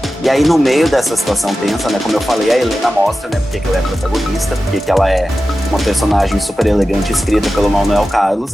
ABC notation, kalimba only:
X:1
M:4/4
L:1/16
Q:"Swing 16ths" 1/4=146
K:G
V:1 name="Kalimba"
=f3 z f2 z2 f3 z f2 z2 | e3 z e3 z e2 e2 z4 | d3 z d2 z4 e2 z d2 z | e3 z e2 z4 g2 z e2 z |
=f3 z f2 z4 g2 z f2 z |]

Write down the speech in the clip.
E aí, no meio dessa situação tensa, né? Como eu falei, a Helena mostra, né? Porque que ela é protagonista, porque que ela é uma personagem super elegante escrita pelo Manuel Carlos.